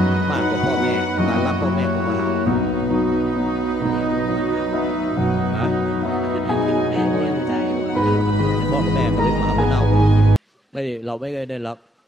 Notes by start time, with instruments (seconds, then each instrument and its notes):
Already playing: cello section F#2, grand piano F#2, viola section F#3 B3, violin section D#4 F#4 D#5, oboe B4
0.33 viola section F#3 B3, grand piano F#3 D#4, violin section D#4 F#4 F#5
0.76 viola section F#3 B3, grand piano B3 D#4, violin section D#4 F#4
1.18 grand piano F#2, cello section F#2, viola section F#3 A#3, violin section E4 G4 D#5, oboe F#4
1.60 viola section F#3 A#3, grand piano F#3 E4, violin section E4 G4 C#5
2.04 viola section F#3 A#3, grand piano A#3 E4, violin section E4 G4
2.46 grand piano B1, cello section B2, viola section F#3 B3, oboe D#4, violin section D#4 F#4 B4
2.90 grand piano F#3 D#4, viola section F#3 B3, violin section D#4 F#4
3.36 viola section F#3 B3, grand piano B3 D#4, violin section D#4 F#4
3.82 cello section B2, viola section F#3 B3, grand piano B3 D#4, violin section D#4 F#4, clarinet D#5
4.28 grand piano F#3 D#4, viola section F#3 B3, violin section D#4 F#4
4.72 viola section F#3 B3, grand piano B3 D#4, violin section D#4 F#4, clarinet E5
5.17 grand piano F#2, cello section B2, viola section F#3 B3, violin section D#4 F#4, clarinet F#5
5.61 viola section F#3 B3, grand piano F#3 D#4, violin section D#4 F#4
6.03 viola section F#3 B3, grand piano B3 D#4, violin section D#4 F#4, clarinet E5
6.49 cello section B2, viola section F#3 B3, grand piano B3 D#4 G#4 G#5, violin section D#4 F#4 G#5, clarinet D#5
6.96 grand piano F#3 D#4 F#4 F#5, viola section F#3 B3, violin section D#4 F#4 F#5, clarinet C#5
7.48 viola section F#3 B3, grand piano B3 D#4, violin section D#4 F#4
7.95 double bass section G#1, cello section G#2, grand piano G#2 B4 B5, viola section G#3 G#4, violin section D#5 B5
8.17 viola section B3 D#4, violin section B4
8.39 grand piano D#3, viola section G#3 G#4, violin section D#5
8.59 viola section B3 D#4, violin section B4
8.78 grand piano E3, viola section G#3 G#4, violin section D#5
8.98 viola section B3 D#4, violin section B4
9.18 grand piano D#3 A#4 A#5, viola section G#3 G#4, violin section D#5 A#5
9.37 viola section B3 D#4, violin section B4
9.58 viola section G#3 G#4, grand piano B3 G#4 G#5, violin section D#5 G#5
9.79 viola section B3 D#4, violin section B4
9.99 grand piano D#3, viola section G#3 G#4, violin section D#5
10.19 viola section B3 D#4, violin section B4